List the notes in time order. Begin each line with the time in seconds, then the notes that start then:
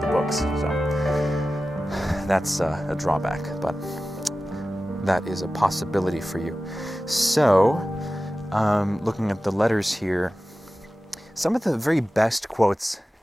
Already playing: D2 D3 G3 A3 G4 A4 D5 D#5 G5
0.03 A3 D5
0.08 F#4 A4
0.38 D2 D3 A4
0.70 C5
1.05 A3 D4 F#4 A4 D5
1.76 G2
2.09 D4
2.43 D3
2.78 D4
3.12 A#3
3.48 D4
3.82 G4
4.17 D4
4.51 G2
4.88 A#3
5.27 D#3
5.63 A#3
6.00 G3
6.38 A#3
6.76 C4
7.16 A#3
7.46 G2 D3
7.53 A#3
7.57 G4 D5
7.64 G5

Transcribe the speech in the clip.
the books. So that's uh, a drawback, but that is a possibility for you. So um, looking at the letters here, some of the very best quotes